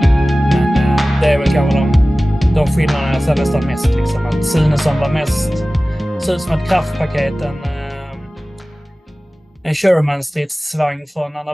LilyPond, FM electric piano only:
\new Staff \with { instrumentName = "FM electric piano" } { \time 4/4 \key aes \major \tempo 4 = 63 <aes bes des' ees' f'>8 <aes bes des' ees' f'>4 <aes bes des' ees' f'>16 <aes bes des' ees' f'>4.~ <aes bes des' ees' f'>16 <aes bes ees' f' c''>8~ | <aes bes ees' f' c''>8 <aes bes c' ees' f'>4 <aes bes c' ees' f'>16 <aes bes c' ees' f'>4.~ <aes bes c' ees' f'>16 <aes bes c' ees' f'>8~ | <aes bes c' ees' f'>8 <aes bes c' ees' f'>4 <aes bes c' ees' f'>16 <aes bes c' ees' f'>4. <aes bes c' ees' f'>8. | }